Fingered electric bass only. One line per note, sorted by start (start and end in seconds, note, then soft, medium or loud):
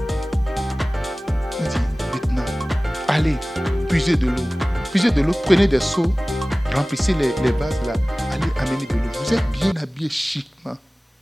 0.09 0.17 G1 medium
0.33 0.41 C2 medium
0.56 0.85 C2 loud
0.94 1.00 G1 medium
1.28 1.36 D2 loud
1.65 1.93 D2 loud
1.99 2.08 A1 medium
2.23 2.31 D2 medium
2.47 2.76 D2 loud
2.84 2.91 A1 medium
3.18 3.27 F2 loud
3.56 3.83 F2 loud
3.90 3.98 F1 medium
4.14 4.22 F2 medium
4.38 4.76 F2 loud
4.75 4.81 C2 medium
5.09 5.17 C2 loud
5.46 5.74 C2 loud
5.80 5.89 G1 medium
6.04 6.12 C2 medium
6.28 6.57 C2 loud
6.65 6.71 G1 medium
6.99 7.08 C2 loud
7.37 7.64 C2 loud
7.71 7.79 G1 loud
7.95 8.03 C2 medium
8.18 8.47 C2 loud
8.56 8.62 G1 medium
8.90 8.98 D2 loud
9.27 9.55 D2 loud
9.61 9.69 A1 loud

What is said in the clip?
On dit, maintenant, allez, puisez de l'eau. Puisez de l'eau, prenez des seaux, remplissez les, vases là, allez amener de l'eau. Vous êtes bien habillé chiquement.